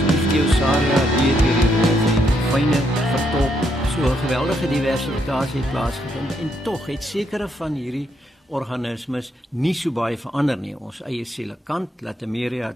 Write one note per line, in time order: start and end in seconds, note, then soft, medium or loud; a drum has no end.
0.00 0.50 G2 medium
0.00 0.50 D3 medium
0.00 0.50 G3 medium
0.00 0.51 G3 loud
0.00 0.51 B3 medium
0.00 0.51 B3 loud
0.00 0.50 D4 medium
0.00 0.51 D4 loud
0.00 0.28 E4 loud
0.00 0.51 G4 medium
0.00 0.52 G4 loud
0.08 0.41 E1 medium
0.08 0.19 G2 medium
0.08 0.19 D3 medium
0.08 0.20 G3 medium
0.08 0.20 B3 medium
0.08 0.20 D4 medium
0.08 0.18 G4 medium
0.08 snare loud
0.08 ride loud
0.19 0.42 G3 soft
0.19 0.41 B3 soft
0.19 0.41 D4 medium
0.19 0.40 G4 medium
0.30 0.52 E4 medium
0.30 ride medium
0.41 0.52 G3 soft
0.41 0.53 B3 medium
0.41 0.52 D4 medium
0.41 0.52 G4 medium
0.51 0.85 D1 medium
0.51 1.38 D2 medium
0.51 1.37 A2 medium
0.51 1.39 D3 loud
0.51 0.85 D3 medium
0.51 1.40 F#3 medium
0.51 1.39 A3 medium
0.51 1.39 A3 loud
0.51 0.86 A3 medium
0.51 1.40 D4 medium
0.51 0.86 D4 medium
0.51 1.20 F#4 loud
0.51 1.40 F#4 medium
0.51 1.40 F#4 loud
0.51 0.85 F#4 medium
0.51 kick loud
0.51 ride loud
0.74 ride medium
0.86 0.97 A3 soft
0.86 0.97 D4 medium
0.86 0.97 F#4 medium
0.96 1.13 D1 loud
0.96 1.18 D3 medium
0.96 1.18 A3 medium
0.96 1.19 D4 medium
0.96 1.19 F#4 medium
0.96 snare loud
0.96 ride loud
1.18 1.34 D1 medium
1.18 1.30 D3 soft
1.18 1.30 A3 medium
1.18 1.30 D4 medium
1.18 2.03 E4 medium
1.18 1.30 F#4 medium
1.18 ride medium
1.31 1.40 A3 soft
1.31 1.40 D4 soft
1.31 1.41 F#4 medium
1.38 1.56 A1 medium
1.38 2.26 A2 medium
1.38 1.51 A2 medium
1.38 2.27 E3 loud
1.38 1.51 E3 medium
1.38 2.28 E3 medium
1.38 2.27 A3 medium
1.38 2.28 A3 medium
1.38 1.51 A3 medium
1.38 1.51 C#4 medium
1.38 2.27 C#4 medium
1.38 2.28 C#4 medium
1.38 2.27 E4 medium
1.38 2.28 E4 loud
1.38 1.51 E4 medium
1.38 2.28 A4 loud
1.38 kick medium
1.38 ride loud
1.52 1.63 A3 soft
1.52 1.63 C#4 medium
1.52 1.63 E4 medium
1.62 1.78 A1 medium
1.62 1.85 E3 medium
1.62 1.85 A3 medium
1.62 1.85 C#4 medium
1.62 1.86 E4 medium
1.62 kick medium
1.62 ride medium
1.84 2.00 A1 medium
1.84 1.96 A2 medium
1.84 1.97 E3 medium
1.84 1.97 A3 medium
1.84 1.96 C#4 medium
1.84 snare loud
1.84 ride loud
1.88 1.95 E4 loud
1.99 2.18 A3 medium
2.06 2.23 A1 medium
2.06 snare medium
2.17 2.29 A3 medium
2.17 2.29 C#4 medium
2.17 2.29 E4 medium
2.17 floor tom medium
2.27 2.48 B1 medium
2.27 3.15 B2 medium
2.27 3.16 F#3 medium
2.27 3.16 B3 medium
2.27 3.16 D4 medium
2.27 3.17 F#4 medium
2.27 3.17 B4 medium
2.27 kick loud
2.27 closed hi-hat medium
2.50 2.70 B1 medium
2.50 closed hi-hat medium
2.73 2.93 B1 medium
2.73 snare loud
2.73 closed hi-hat medium
2.94 3.15 B1 medium
2.94 3.16 F#3 medium
2.94 3.15 B3 medium
2.94 3.16 A4 medium
2.94 3.16 F5 medium
2.94 closed hi-hat medium
2.98 3.16 B2 medium
3.16 3.37 D1 medium
3.16 4.04 D2 medium
3.16 4.05 A2 medium
3.16 4.05 D3 medium
3.16 4.06 A3 loud
3.16 4.06 F#4 loud
3.16 3.36 A4 medium
3.16 3.38 F5 medium
3.16 closed hi-hat medium
3.38 3.59 D1 medium
3.38 3.59 A4 medium
3.38 3.61 F5 medium
3.38 kick medium
3.38 closed hi-hat medium
3.61 3.82 D1 medium
3.61 3.82 F#4 medium
3.61 3.83 D5 medium
3.61 snare loud
3.61 closed hi-hat medium
3.84 4.04 B1 medium
3.84 4.06 D2 medium
3.84 4.06 A2 medium
3.84 4.05 D3 medium
3.84 4.05 F#4 medium
3.84 4.06 D5 medium
3.84 kick medium
3.84 closed hi-hat medium
4.05 4.26 C2 medium
4.05 5.16 C3 medium
4.05 5.16 G3 medium
4.05 5.17 C4 medium
4.05 5.17 E4 medium
4.05 5.16 G4 medium
4.05 4.27 A4 medium
4.05 5.15 C5 medium
4.05 4.28 D5 medium
4.05 kick loud
4.05 closed hi-hat medium
4.29 4.49 C2 medium
4.29 5.15 C5 medium
4.29 closed hi-hat medium
4.52 4.71 C2 medium
4.52 snare loud
4.52 closed hi-hat medium
4.73 4.93 C2 medium
4.73 5.84 G3 medium
4.73 5.83 C4 medium
4.73 closed hi-hat medium
4.77 5.85 C3 medium
4.95 5.15 C2 medium
4.95 closed hi-hat medium
5.16 5.38 C2 medium
5.16 5.38 C3 medium
5.16 5.39 G3 medium
5.16 5.39 C4 medium
5.16 5.39 E4 medium
5.16 5.38 G4 medium
5.16 5.38 C5 medium
5.16 kick medium
5.16 closed hi-hat medium
5.39 5.60 C2 medium
5.39 5.82 C3 medium
5.39 5.83 G3 medium
5.39 5.84 C4 medium
5.39 5.84 E4 medium
5.39 5.84 G4 medium
5.39 5.85 C5 medium
5.39 snare loud
5.39 closed hi-hat medium
5.63 5.82 C2 medium
5.63 5.85 A4 medium
5.63 5.85 F#5 medium
5.63 kick medium
5.63 closed hi-hat medium
5.83 6.05 G1 medium
5.83 6.94 G2 medium
5.83 6.95 D3 medium
5.83 6.95 G3 medium
5.83 6.95 B3 medium
5.83 6.97 D4 medium
5.83 6.06 G4 medium
5.83 6.95 G4 medium
5.83 6.07 E5 medium
5.83 kick loud
5.83 closed hi-hat medium
6.08 6.27 G1 medium
6.08 6.29 F4 medium
6.08 6.30 D5 medium
6.08 closed hi-hat soft
6.30 6.50 G1 medium
6.30 7.17 D5 medium
6.30 snare loud
6.30 closed hi-hat medium
6.52 6.72 G1 medium
6.52 closed hi-hat medium
6.75 6.94 G1 medium
6.75 closed hi-hat medium
6.96 7.17 G1 medium
6.96 7.17 G2 medium
6.96 7.18 D3 medium
6.96 7.18 G3 medium
6.96 7.18 B3 medium
6.96 7.20 D4 medium
6.96 7.17 G4 medium
6.96 kick medium
6.96 closed hi-hat medium
7.18 7.39 G1 medium
7.18 7.62 G2 medium
7.18 7.62 D3 medium
7.18 7.63 G3 medium
7.18 7.63 B3 medium
7.18 9.92 D4 medium
7.18 7.64 G4 medium
7.18 snare medium
7.18 closed hi-hat medium
7.41 7.61 C#2 medium
7.41 7.64 A4 medium
7.41 7.63 F#5 medium
7.41 kick medium
7.41 closed hi-hat medium
7.63 7.84 D1 medium
7.63 8.74 D2 medium
7.63 8.74 A2 medium
7.63 8.75 D3 medium
7.63 8.74 A3 medium
7.63 8.73 F#4 medium
7.63 7.85 C5 medium
7.63 7.86 E5 medium
7.63 kick loud
7.63 closed hi-hat medium
7.86 8.06 D1 medium
7.86 8.07 F#4 medium
7.86 8.08 D5 medium
7.86 closed hi-hat medium
8.08 8.28 D1 medium
8.08 8.96 D5 medium
8.08 snare loud
8.08 closed hi-hat medium
8.31 8.51 D1 medium
8.31 closed hi-hat medium
8.53 8.73 D1 medium
8.53 closed hi-hat medium
8.74 8.96 D1 medium
8.74 8.95 D2 medium
8.74 8.96 A2 medium
8.74 8.96 D3 medium
8.74 8.97 A3 medium
8.74 8.96 F#4 medium
8.74 kick medium
8.74 closed hi-hat medium
8.96 9.18 D1 medium
8.96 9.40 D2 medium
8.96 9.41 A2 medium
8.96 9.41 D3 medium
8.96 9.42 A3 medium
8.96 9.42 F#4 medium
8.96 snare loud
8.96 closed hi-hat medium
9.20 9.40 D1 medium
9.20 kick medium
9.20 closed hi-hat medium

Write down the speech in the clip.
die Ichthyosauria, die het weer die rol van die dolfyne vertolk. So 'n geweldige diversifikasie het plaasgevind en tog het sekere van hierdie organismes nie so baie verander nie. Ons eie selekant, Latimeria